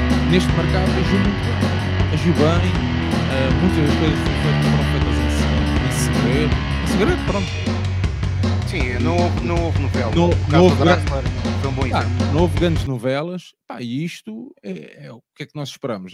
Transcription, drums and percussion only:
0.10 snare loud
0.10 tambourine loud
0.10 crash medium
0.29 tambourine medium
0.40 tambourine soft
0.49 kick loud
0.49 tambourine soft
0.49 crash medium
0.59 tambourine soft
0.69 tambourine medium
0.78 tambourine soft
0.86 snare loud
0.86 tambourine loud
0.86 crash medium
1.06 kick medium
1.06 tambourine soft
1.15 tambourine medium
1.25 kick loud
1.25 crash medium
1.43 tambourine medium
1.52 tambourine soft
1.61 snare loud
1.61 tambourine loud
1.61 crash medium
1.71 tambourine soft
1.79 tambourine medium
2.00 kick loud
2.00 crash medium
2.08 tambourine soft
2.17 tambourine medium
2.35 snare loud
2.35 tambourine loud
2.35 crash medium
2.45 tambourine soft
2.55 kick medium
2.55 tambourine soft
2.65 tambourine medium
2.75 kick loud
2.75 crash medium
3.02 tambourine soft
3.11 snare loud
3.11 tambourine loud
3.11 crash medium
3.21 tambourine soft
3.30 tambourine medium
3.50 kick loud
3.50 crash medium
3.59 tambourine soft
3.69 tambourine medium
3.86 snare loud
3.86 tambourine loud
3.86 crash medium
4.06 kick medium
4.06 tambourine soft
4.15 tambourine medium
4.26 kick loud
4.26 crash medium
4.43 tambourine medium
4.54 tambourine soft
4.62 snare loud
4.62 tambourine loud
4.62 crash medium
4.72 tambourine soft
4.81 tambourine medium
5.01 kick loud
5.01 crash medium
5.09 tambourine soft
5.19 tambourine medium
5.38 snare loud
5.38 tambourine loud
5.38 crash medium
5.48 tambourine soft
5.57 kick medium
5.57 tambourine soft
5.66 tambourine medium
5.76 kick loud
5.76 tambourine soft
5.76 crash medium
5.87 tambourine soft
5.94 tambourine medium
6.04 tambourine soft
6.13 snare loud
6.13 tambourine loud
6.13 crash medium
6.23 tambourine soft
6.32 tambourine medium
6.52 kick loud
6.52 tambourine soft
6.52 crash medium
6.71 tambourine medium
6.82 tambourine soft
6.90 snare loud
6.90 tambourine medium
6.90 crash medium
7.09 kick medium
7.09 tambourine soft
7.18 tambourine medium
7.28 kick loud
7.28 crash loud
7.47 ride medium
7.66 snare loud
7.66 ride loud
7.84 ride medium
8.04 kick loud
8.04 ride medium
8.23 kick medium
8.23 ride medium
8.43 snare loud
8.43 ride medium
8.62 ride medium
8.80 kick loud
8.80 ride medium
9.00 ride medium
9.18 snare loud
9.18 ride medium
9.37 kick medium
9.37 ride medium
9.56 kick loud
9.56 ride loud
9.75 kick medium
9.75 ride medium
9.94 snare loud
9.94 ride medium
10.12 kick medium
10.12 ride medium
10.32 kick loud
10.32 ride loud
10.50 ride medium
10.68 snare loud
10.68 ride loud
10.88 ride medium
11.07 kick loud
11.07 ride loud
11.26 kick medium
11.26 ride medium
11.36 snare soft
11.45 snare loud
11.45 ride medium
11.63 ride medium
11.81 kick loud
11.81 ride medium
12.01 ride medium
12.20 snare loud
12.20 ride medium
12.38 kick medium
12.38 ride medium
12.57 kick loud
12.57 ride medium
12.76 kick medium
12.76 ride medium

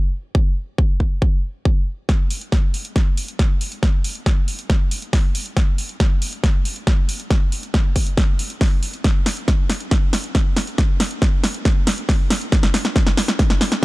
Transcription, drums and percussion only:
0.35 kick loud
0.78 kick loud
1.00 kick medium
1.22 kick loud
1.65 kick loud
2.09 kick loud
2.09 snare soft
2.09 closed hi-hat medium
2.31 open hi-hat loud
2.41 closed hi-hat medium
2.52 kick loud
2.52 snare soft
2.52 closed hi-hat medium
2.74 open hi-hat loud
2.85 closed hi-hat medium
2.96 kick loud
2.96 snare soft
2.96 closed hi-hat medium
3.17 open hi-hat loud
3.28 closed hi-hat medium
3.39 kick loud
3.39 snare soft
3.39 closed hi-hat medium
3.61 open hi-hat loud
3.72 closed hi-hat medium
3.83 kick loud
3.83 snare soft
3.83 closed hi-hat medium
4.04 open hi-hat loud
4.15 closed hi-hat medium
4.26 kick loud
4.26 snare medium
4.26 closed hi-hat medium
4.48 open hi-hat loud
4.59 closed hi-hat medium
4.70 kick loud
4.70 snare soft
4.70 closed hi-hat medium
4.91 open hi-hat loud
5.02 closed hi-hat medium
5.13 kick loud
5.13 snare medium
5.13 open hi-hat medium
5.35 open hi-hat loud
5.46 closed hi-hat medium
5.57 kick loud
5.57 snare medium
5.57 closed hi-hat medium
5.78 open hi-hat loud
5.89 closed hi-hat medium
6.00 kick loud
6.00 snare medium
6.00 closed hi-hat medium
6.22 open hi-hat loud
6.33 closed hi-hat medium
6.44 kick loud
6.44 snare medium
6.44 closed hi-hat medium
6.65 open hi-hat loud
6.76 closed hi-hat medium
6.87 kick loud
6.87 snare medium
6.87 closed hi-hat medium
7.09 open hi-hat loud
7.20 closed hi-hat medium
7.31 kick loud
7.31 snare medium
7.31 closed hi-hat medium
7.52 open hi-hat loud
7.63 closed hi-hat medium
7.74 kick loud
7.74 snare medium
7.74 closed hi-hat medium
7.96 kick medium
7.96 open hi-hat loud
8.07 closed hi-hat medium
8.17 kick loud
8.17 snare medium
8.17 closed hi-hat medium
8.39 open hi-hat loud
8.50 closed hi-hat medium
8.61 kick loud
8.61 snare medium
8.61 open hi-hat medium
8.83 open hi-hat loud
8.94 closed hi-hat medium
9.04 kick loud
9.04 snare medium
9.04 closed hi-hat medium
9.26 snare medium
9.26 open hi-hat loud
9.37 closed hi-hat medium
9.48 kick loud
9.48 snare medium
9.48 closed hi-hat medium
9.70 snare medium
9.70 open hi-hat loud
9.80 closed hi-hat medium
9.91 kick loud
9.91 snare medium
9.91 closed hi-hat medium
10.13 snare medium
10.13 open hi-hat loud
10.24 closed hi-hat medium
10.35 kick loud
10.35 snare medium
10.35 closed hi-hat medium
10.57 snare medium
10.57 open hi-hat loud
10.67 closed hi-hat medium
10.78 kick loud
10.78 snare medium
10.78 closed hi-hat medium
11.00 snare medium
11.00 open hi-hat loud
11.11 closed hi-hat medium
11.22 kick loud
11.22 snare medium
11.22 closed hi-hat medium
11.44 snare medium
11.44 open hi-hat loud
11.54 closed hi-hat medium
11.65 kick loud
11.65 snare medium
11.65 closed hi-hat medium
11.87 snare medium
11.87 open hi-hat loud
11.98 closed hi-hat medium
12.09 kick loud
12.09 snare medium
12.09 open hi-hat medium
12.30 snare medium
12.30 open hi-hat loud
12.41 closed hi-hat medium
12.52 kick loud
12.52 snare medium
12.52 closed hi-hat medium
12.63 snare medium
12.74 snare medium
12.74 open hi-hat loud
12.85 snare medium
12.85 closed hi-hat medium
12.96 kick loud
12.96 snare medium
12.96 closed hi-hat medium
13.07 snare medium
13.17 snare loud
13.17 open hi-hat loud
13.28 snare medium
13.28 closed hi-hat medium
13.39 kick loud
13.39 snare loud
13.39 closed hi-hat medium
13.50 snare medium
13.61 snare loud
13.61 open hi-hat loud
13.72 snare medium
13.72 closed hi-hat medium

